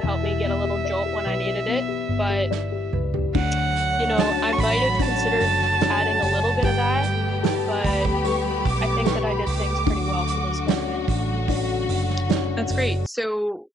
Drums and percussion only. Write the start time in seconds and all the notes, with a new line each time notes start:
2.52 snare
2.93 mid tom
3.14 floor tom
3.35 kick, crash
3.76 hi-hat pedal, open hi-hat
4.18 snare, hi-hat pedal, open hi-hat
4.59 kick, hi-hat pedal, open hi-hat
4.99 kick, hi-hat pedal, open hi-hat
5.40 hi-hat pedal, open hi-hat
5.62 snare
5.81 snare, hi-hat pedal, open hi-hat
6.22 hi-hat pedal, open hi-hat
6.63 kick, hi-hat pedal, open hi-hat
7.03 hi-hat pedal, open hi-hat
7.44 snare, hi-hat pedal, open hi-hat
7.84 kick, hi-hat pedal, open hi-hat
8.05 kick
8.25 hi-hat pedal, open hi-hat
8.65 kick, hi-hat pedal, open hi-hat
9.06 snare, hi-hat pedal, open hi-hat
9.46 hi-hat pedal, open hi-hat
9.87 kick, hi-hat pedal, open hi-hat
10.27 hi-hat pedal, open hi-hat
10.68 snare, hi-hat pedal, open hi-hat
11.08 kick, hi-hat pedal, open hi-hat
11.48 kick, hi-hat pedal, open hi-hat
11.89 hi-hat pedal, open hi-hat
12.10 snare
12.29 snare, hi-hat pedal, open hi-hat
12.70 hi-hat pedal, open hi-hat